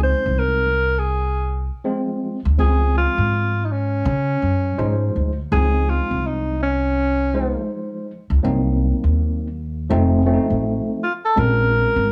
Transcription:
0.00 0.12 C#2 loud
0.00 0.68 F3 medium
0.00 0.69 G#3 medium
0.00 0.69 C4 medium
0.00 0.72 D#4 medium
0.00 0.41 C5 loud
0.26 1.68 C2 medium
0.39 1.01 A#4 medium
0.99 1.72 G#4 medium
1.84 2.39 F3 medium
1.84 2.39 G#3 medium
1.84 2.39 C4 medium
1.84 2.39 F4 medium
2.45 2.56 D2 medium
2.58 3.05 C#2 medium
2.58 3.61 F3 medium
2.58 3.61 G#3 medium
2.58 3.61 C4 medium
2.58 3.62 F4 medium
2.58 2.93 G#4 loud
2.97 3.66 F4 loud
3.18 4.01 G#2 medium
3.65 3.74 D#4 medium
3.72 5.17 C#4 medium
4.05 4.34 C#3 loud
4.42 4.70 F#2 medium
4.78 5.07 G#2 medium
4.78 5.32 F3 medium
4.78 5.32 G#3 medium
4.78 5.32 D#4 medium
4.78 5.32 C5 medium
5.16 5.44 D2 medium
5.51 5.98 C#2 loud
5.51 5.60 E3 medium
5.51 6.54 G#3 medium
5.51 6.55 C4 medium
5.51 6.55 D#4 medium
5.51 5.91 G#4 loud
5.58 6.58 F3 medium
5.90 6.28 F4 medium
6.11 7.53 C2 medium
6.27 6.62 D#4 medium
6.63 7.68 C#4 medium
7.34 8.10 F3 medium
7.34 8.10 G#3 medium
7.34 8.11 D#4 medium
7.34 8.10 C5 medium
8.30 8.41 C#2 medium
8.43 8.90 C2 loud
8.43 9.46 F#3 medium
8.43 9.46 A#3 medium
8.43 9.47 C4 medium
8.43 9.47 D#4 medium
9.04 9.87 D#2 medium
9.90 10.36 F1 loud
9.90 10.21 F3 medium
9.90 10.21 A3 medium
9.90 10.22 C4 medium
9.90 10.22 D#4 loud
10.26 11.02 F3 medium
10.26 11.03 A3 medium
10.26 11.03 C4 medium
10.26 10.35 C#4 medium
10.34 11.06 D#4 loud
10.50 10.78 A1 medium
11.03 11.13 F4 medium
11.25 11.40 A4 medium
11.36 11.83 A#1 medium
11.36 12.12 G#3 medium
11.36 12.12 C4 medium
11.36 12.12 C#4 medium
11.36 12.12 F4 medium
11.36 12.12 A#4 medium
11.96 12.12 G#1 medium

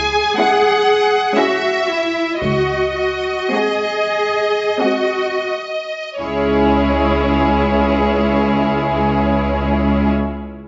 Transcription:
0.00 0.19 C#2 soft
0.00 1.37 G#4 soft
0.00 0.36 G#5 medium
0.38 1.13 G#3 soft
0.38 1.13 C#4 soft
0.38 1.12 E4 soft
0.38 1.12 G#4 soft
0.38 1.34 F#5 medium
1.35 2.15 G#3 soft
1.35 2.15 C#4 soft
1.35 2.15 E4 soft
1.35 1.88 F#4 soft
1.35 2.15 G#4 soft
1.35 2.40 E5 medium
1.89 2.41 E4 soft
2.39 3.32 C#2 soft
2.39 2.94 F#4 soft
2.39 6.16 D#5 medium
2.95 3.52 F#4 soft
3.52 4.49 G#3 soft
3.52 4.49 C4 soft
3.52 4.50 F#4 soft
3.52 4.80 G#4 soft
3.52 4.50 G#4 soft
4.80 5.91 G#3 soft
4.80 5.91 C4 soft
4.80 5.91 F#4 soft
4.80 5.53 F#4 soft
4.80 5.91 G#4 soft
6.20 10.11 C#2 soft
6.20 10.12 C#2 soft
6.20 10.12 G#3 soft
6.20 10.12 C#4 soft
6.20 10.11 E4 soft
6.20 10.11 G#4 soft
6.20 10.12 C#5 soft

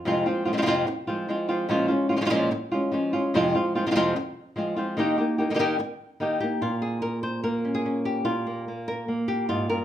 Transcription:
0.05 0.25 F2 medium
0.05 0.25 C3 medium
0.05 0.25 F3 medium
0.05 0.26 G#3 medium
0.05 0.25 C4 medium
0.05 0.24 F4 loud
0.26 0.47 F3 soft
0.26 0.46 G#3 medium
0.26 0.45 C4 medium
0.26 0.44 F4 medium
0.45 0.52 F3 soft
0.45 0.52 G#3 medium
0.45 0.53 C4 medium
0.45 0.53 F4 medium
0.53 0.56 C3 medium
0.53 0.57 F3 medium
0.53 0.57 G#3 medium
0.53 0.57 C4 medium
0.53 0.57 F4 medium
0.57 0.61 C3 medium
0.57 0.61 F3 medium
0.57 0.61 G#3 medium
0.57 0.62 C4 medium
0.57 0.62 F4 medium
0.62 0.65 C3 medium
0.62 0.66 F3 medium
0.62 0.66 G#3 medium
0.62 0.66 C4 medium
0.62 0.67 F4 medium
0.66 0.85 F2 medium
0.66 0.86 C3 medium
0.66 0.86 F3 medium
0.66 0.86 G#3 medium
0.66 0.87 C4 loud
0.66 0.87 F4 medium
0.87 muted nylon-string guitar stroke medium
1.07 1.27 F3 soft
1.07 1.28 G#3 soft
1.07 1.28 C4 medium
1.07 1.27 F4 medium
1.28 1.48 F3 medium
1.28 1.48 G#3 medium
1.28 1.48 C4 medium
1.28 1.47 F4 medium
1.49 1.68 F3 medium
1.49 1.68 G#3 soft
1.49 1.69 C4 medium
1.49 1.68 F4 medium
1.69 1.89 A#2 medium
1.69 1.89 F3 medium
1.69 1.89 G#3 medium
1.69 1.88 C#4 medium
1.69 1.87 F4 medium
1.88 2.10 G#3 medium
1.88 2.09 C#4 medium
1.88 2.08 F4 medium
2.09 2.16 G#3 medium
2.09 2.16 C#4 medium
2.09 2.16 F4 medium
2.17 2.20 F3 medium
2.17 2.20 G#3 medium
2.17 2.21 C#4 medium
2.17 2.21 F4 medium
2.21 2.24 F3 medium
2.21 2.24 G#3 medium
2.21 2.25 C#4 medium
2.21 2.25 F4 medium
2.25 2.29 F3 medium
2.25 2.29 G#3 medium
2.25 2.30 C#4 medium
2.25 2.30 F4 medium
2.30 2.50 A#2 medium
2.30 2.50 F3 medium
2.30 2.50 G#3 loud
2.30 2.50 C#4 medium
2.30 2.51 F4 medium
2.51 muted nylon-string guitar stroke medium
2.72 2.91 G#3 soft
2.72 2.92 C#4 medium
2.72 2.91 F4 medium
2.92 3.12 F3 medium
2.92 3.12 G#3 medium
2.92 3.12 C#4 medium
2.92 3.12 F4 medium
3.13 3.33 G#3 soft
3.13 3.33 C#4 medium
3.13 3.32 F4 medium
3.34 3.53 F2 medium
3.34 3.54 C3 medium
3.34 3.54 F3 medium
3.34 3.54 G#3 medium
3.34 3.54 C4 medium
3.34 3.54 F4 loud
3.55 3.75 F3 soft
3.55 3.75 G#3 medium
3.55 3.74 C4 medium
3.55 3.74 F4 medium
3.75 3.85 F3 medium
3.75 3.86 G#3 medium
3.75 3.86 C4 medium
3.75 3.86 F4 medium
3.86 3.90 C3 medium
3.86 3.90 F3 medium
3.86 3.90 G#3 medium
3.86 3.90 C4 medium
3.86 3.91 F4 medium
3.91 3.94 C3 medium
3.91 3.95 F3 medium
3.91 3.95 G#3 medium
3.91 3.96 C4 medium
3.91 3.96 F4 medium
3.96 4.15 F2 medium
3.96 4.15 C3 medium
3.96 4.15 F3 medium
3.96 4.15 G#3 medium
3.96 4.15 C4 loud
3.96 4.15 F4 medium
4.16 muted nylon-string guitar stroke medium
4.56 4.76 F3 medium
4.56 4.76 G#3 medium
4.56 4.76 C4 medium
4.56 4.75 F4 medium
4.76 4.96 F3 soft
4.76 4.97 G#3 soft
4.76 4.97 C4 medium
4.76 4.96 F4 medium
4.97 5.17 D#3 medium
4.97 5.17 A#3 medium
4.97 5.18 D#4 medium
4.97 5.17 G4 medium
5.18 5.39 A#3 soft
5.18 5.38 D#4 soft
5.18 5.37 G4 medium
5.38 5.49 A#3 soft
5.38 5.50 D#4 medium
5.38 5.50 G4 medium
5.50 5.53 D#3 medium
5.50 5.54 A#3 medium
5.50 5.54 D#4 medium
5.50 5.55 G4 medium
5.54 5.58 D#3 medium
5.54 5.58 A#3 medium
5.54 5.59 D#4 medium
5.54 5.59 G4 medium
5.59 5.78 D#3 medium
5.59 5.78 A#3 medium
5.59 5.79 D#4 medium
5.59 5.79 G4 loud
5.79 muted nylon-string guitar stroke medium
6.20 6.40 D#3 medium
6.20 6.40 A#3 medium
6.20 6.40 D#4 medium
6.20 6.39 G4 medium
6.40 6.62 A#3 soft
6.40 6.61 D#4 soft
6.40 6.61 G4 medium
6.61 8.24 A#2 medium
6.61 7.01 F4 medium
6.82 7.43 G#4 medium
7.02 7.23 A#4 medium
7.23 7.43 C5 medium
7.44 8.23 A#3 medium
7.44 8.15 A#4 medium
7.65 7.84 C#4 soft
7.75 8.05 G#4 medium
7.86 8.24 C#4 soft
8.05 8.67 G4 medium
8.25 9.85 A#2 medium
8.25 9.28 F4 medium
8.46 8.67 A#3 soft
8.68 9.07 A#3 soft
8.88 9.28 A#4 medium
9.08 9.85 A#3 medium
9.28 9.69 G4 medium
9.49 9.70 G#2 medium
9.49 9.85 F4 medium
9.70 9.85 G2 medium
9.70 9.85 A#4 medium

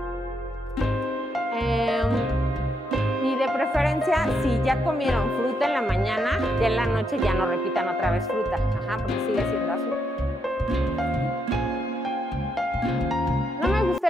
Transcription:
0.00 0.77 F1 medium
0.00 0.75 G#3 medium
0.00 0.76 D#4 medium
0.00 0.49 F4 medium
0.00 0.76 F4 medium
0.00 0.78 C5 medium
0.00 0.77 G5 medium
0.77 0.91 G#1 loud
0.77 2.09 C4 medium
0.77 2.10 D#4 medium
0.77 2.11 G4 medium
0.81 2.12 G#4 medium
0.81 1.30 C5 medium
0.81 2.13 D#5 medium
1.35 1.89 F5 loud
1.61 1.71 C2 medium
1.88 2.15 D#5 loud
2.02 2.15 G#2 medium
2.11 2.24 C2 medium
2.11 2.90 C4 medium
2.11 2.91 D#4 medium
2.11 2.91 G4 medium
2.11 2.63 C5 medium
2.15 2.92 G#4 medium
2.15 2.93 D#5 medium
2.29 2.47 C2 medium
2.56 2.64 C2 medium
2.91 3.05 G#1 medium
2.91 4.24 C4 medium
2.91 4.24 D#4 medium
2.91 4.25 G4 medium
2.91 3.49 C5 loud
2.96 4.26 G#4 medium
2.96 4.27 D#5 loud
3.47 4.03 F5 loud
3.74 3.85 C2 medium
4.01 4.29 D#5 loud
4.16 4.29 G#2 medium
4.25 4.39 C2 medium
4.25 5.03 C4 medium
4.25 5.04 D#4 medium
4.25 5.05 G4 medium
4.25 4.78 C5 medium
4.29 5.06 G#4 medium
4.29 5.07 D#5 medium
4.43 4.61 C2 medium
4.69 4.78 C2 loud
5.05 5.19 F1 medium
5.05 6.37 C4 medium
5.05 6.38 F4 medium
5.05 6.39 G4 medium
5.05 5.63 C5 loud
5.09 6.40 G#4 medium
5.09 6.40 D#5 loud
5.63 6.18 F5 loud
5.89 5.99 G#1 medium
6.17 6.44 D#5 loud
6.31 6.44 F2 medium
6.39 6.53 G#1 medium
6.39 7.17 C4 medium
6.39 7.19 F4 medium
6.39 7.20 G4 medium
6.43 7.20 G#4 medium
6.43 6.92 C5 loud
6.43 7.21 D#5 loud
6.57 6.86 A#1 medium
6.84 6.92 G#1 medium
7.18 7.33 F1 medium
7.18 8.51 C4 medium
7.18 8.52 F4 medium
7.18 8.53 G4 medium
7.18 7.78 C5 loud
7.23 8.54 G#4 medium
7.23 8.55 D#5 loud
7.76 8.01 F5 loud
8.02 8.14 G#1 medium
8.02 8.08 D#5 medium
8.29 9.06 C5 medium
8.45 8.58 F2 medium
8.57 8.67 G#1 medium
8.72 9.00 A#1 medium
8.98 9.07 G#1 medium
9.08 9.33 C4 medium
9.08 9.34 F4 medium
9.08 9.34 G4 medium
9.08 9.34 G#4 medium
9.08 9.35 C5 loud
9.34 9.48 A#1 medium
9.34 10.67 A#3 medium
9.34 10.67 C#4 medium
9.34 10.68 F4 medium
9.34 9.87 D#5 medium
9.39 10.69 G#4 medium
9.39 10.70 C#5 loud
9.91 10.46 C#5 medium
10.18 10.28 C#2 medium
10.44 10.99 C5 medium
10.60 10.73 A#2 medium
10.68 10.82 C#2 medium
10.68 11.46 A#3 medium
10.68 11.48 C#4 medium
10.68 11.48 F4 medium
10.73 11.49 G#4 medium
10.73 11.50 C5 loud
10.87 11.15 D#2 medium
10.98 11.37 F5 loud
11.14 11.21 C#2 medium
11.47 12.80 A#3 medium
11.47 12.81 C#4 medium
11.47 12.82 F4 medium
11.52 11.62 A#1 medium
11.52 12.83 G#4 medium
11.52 12.84 C5 medium
11.52 12.07 G#5 loud
12.05 12.60 G5 loud
12.32 12.42 C#2 medium
12.57 13.13 F5 loud
12.74 12.87 A#2 medium
12.82 12.96 C#2 medium
12.82 13.61 A#3 medium
12.82 13.62 C#4 medium
12.82 13.62 F4 medium
12.87 13.63 G#4 medium
12.87 13.64 C5 medium
13.01 13.29 D#2 medium
13.11 13.50 A#5 loud
13.27 13.35 C#2 medium
13.62 13.76 C2 loud
13.62 13.98 A#3 medium
13.62 13.98 C4 medium
13.62 13.98 D#4 medium
13.62 13.98 C5 loud
13.67 13.98 G4 medium
13.67 13.98 C5 loud

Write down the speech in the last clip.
Em, y de preferencia, si ya comieron fruta en la mañana, ya en la noche ya no repitan otra vez fruta, ajá, porque sigue siendo azúcar. No me gusta